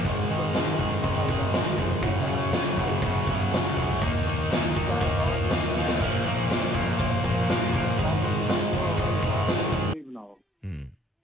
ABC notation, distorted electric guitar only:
X:1
M:4/4
L:1/8
Q:1/4=121
K:Abmix
V:1 name="Distorted electric guitar" clef=bass
[A,,E,A,] [A,,E,A,] [A,,E,A,] [A,,E,A,] [A,,E,A,] [A,,E,A,] [A,,E,A,] [A,,E,A,] | [G,,D,G,] [G,,D,G,] [G,,D,G,] [G,,D,G,] [G,,D,G,] [G,,D,G,] [G,,D,G,] [G,,D,G,] | [E,B,E] [E,B,E] [E,B,E] [E,B,E] [E,B,E] [E,B,E] [E,B,E] [E,B,E] | [B,,F,B,] [B,,F,B,] [B,,F,B,] [B,,F,B,] [B,,F,B,] [B,,F,B,] [B,,F,B,] [B,,F,B,] |
[A,,E,A,] [A,,E,A,] [A,,E,A,] [A,,E,A,] [A,,E,A,] [A,,E,A,] [A,,E,A,] [A,,E,A,] |]